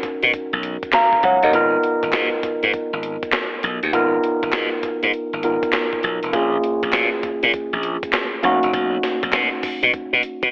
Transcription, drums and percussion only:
0.03 kick medium
0.03 closed hi-hat medium
0.23 closed hi-hat medium
0.33 kick medium
0.33 closed hi-hat medium
0.63 closed hi-hat medium
0.83 kick loud
0.83 closed hi-hat medium
0.93 snare loud
0.93 clap medium
0.93 closed hi-hat medium
1.13 kick medium
1.23 kick medium
1.23 closed hi-hat medium
1.43 closed hi-hat soft
1.53 kick loud
1.53 closed hi-hat medium
1.83 closed hi-hat medium
2.03 kick medium
2.03 closed hi-hat soft
2.13 snare loud
2.13 clap medium
2.13 closed hi-hat medium
2.43 kick loud
2.43 closed hi-hat medium
2.63 closed hi-hat medium
2.73 kick medium
2.73 closed hi-hat medium
3.03 closed hi-hat medium
3.23 kick loud
3.23 closed hi-hat medium
3.33 snare loud
3.33 clap medium
3.33 closed hi-hat medium
3.63 closed hi-hat medium
3.83 closed hi-hat soft
3.93 kick loud
3.93 closed hi-hat medium
4.24 closed hi-hat medium
4.43 kick medium
4.43 closed hi-hat soft
4.53 snare loud
4.53 clap medium
4.53 closed hi-hat medium
4.83 kick medium
4.83 closed hi-hat medium
5.03 closed hi-hat medium
5.13 closed hi-hat medium
5.43 closed hi-hat medium
5.63 kick loud
5.63 closed hi-hat medium
5.73 snare loud
5.73 clap medium
5.73 closed hi-hat medium
5.93 kick medium
6.03 closed hi-hat medium
6.23 closed hi-hat medium
6.33 kick loud
6.33 closed hi-hat medium
6.64 closed hi-hat medium
6.83 kick medium
6.83 closed hi-hat soft
6.93 snare loud
6.93 clap medium
6.93 closed hi-hat medium
7.23 kick medium
7.23 closed hi-hat medium
7.43 closed hi-hat medium
7.54 kick medium
7.54 closed hi-hat medium
7.83 closed hi-hat medium
8.03 kick loud
8.03 closed hi-hat medium
8.13 snare loud
8.13 clap medium
8.13 closed hi-hat medium
8.43 closed hi-hat medium
8.63 closed hi-hat soft
8.73 kick loud
8.73 closed hi-hat medium
9.03 snare medium
9.03 closed hi-hat medium
9.23 kick loud
9.23 closed hi-hat soft
9.33 snare loud
9.33 clap medium
9.33 closed hi-hat medium
9.63 kick loud
9.63 open hi-hat medium
9.83 closed hi-hat medium
9.93 kick medium
9.93 closed hi-hat medium
10.23 closed hi-hat medium
10.43 kick loud
10.43 closed hi-hat medium

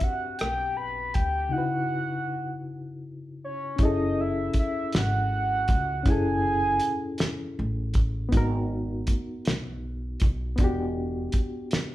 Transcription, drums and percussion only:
0.00 kick medium
0.00 closed hi-hat medium
0.39 cross-stick loud
0.39 closed hi-hat medium
1.14 kick medium
1.14 closed hi-hat medium
3.78 kick loud
3.78 closed hi-hat medium
4.53 kick medium
4.53 closed hi-hat medium
4.93 snare loud
4.93 closed hi-hat medium
5.68 kick loud
5.68 closed hi-hat medium
6.06 kick loud
6.06 closed hi-hat medium
6.80 closed hi-hat medium
7.18 snare loud
7.18 closed hi-hat medium
7.94 kick loud
7.94 closed hi-hat medium
8.32 kick loud
8.32 closed hi-hat medium
9.07 kick medium
9.07 closed hi-hat medium
9.45 snare loud
9.45 closed hi-hat medium
10.20 kick loud
10.20 closed hi-hat medium
10.58 kick loud
10.58 closed hi-hat medium
11.32 kick medium
11.32 closed hi-hat medium
11.71 snare loud
11.71 closed hi-hat medium

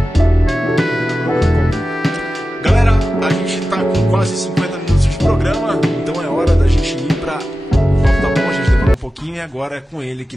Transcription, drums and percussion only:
0.15 closed hi-hat medium
0.49 closed hi-hat medium
0.77 snare loud
0.77 snare medium
0.77 closed hi-hat medium
1.09 closed hi-hat medium
1.42 closed hi-hat loud
1.72 closed hi-hat medium
2.05 snare loud
2.05 snare medium
2.05 closed hi-hat medium
2.35 closed hi-hat medium
2.67 closed hi-hat medium
3.01 closed hi-hat medium
3.30 snare loud
3.30 snare medium
3.30 closed hi-hat loud
3.62 closed hi-hat medium
3.95 closed hi-hat loud
4.25 closed hi-hat medium
4.57 snare loud
4.57 snare medium
4.57 closed hi-hat medium
4.88 closed hi-hat medium
5.20 closed hi-hat medium
5.54 closed hi-hat medium
5.83 snare loud
5.83 snare medium
5.83 closed hi-hat loud
6.15 closed hi-hat medium
6.47 closed hi-hat loud
6.78 closed hi-hat medium
6.98 closed hi-hat soft
7.10 snare loud
7.10 snare medium
7.10 closed hi-hat medium
7.40 closed hi-hat medium
7.73 kick loud
7.73 closed hi-hat medium
8.05 kick medium
8.05 closed hi-hat medium
8.36 snare loud
8.36 snare medium
8.36 closed hi-hat loud
8.67 kick medium
8.67 closed hi-hat medium
8.87 kick loud

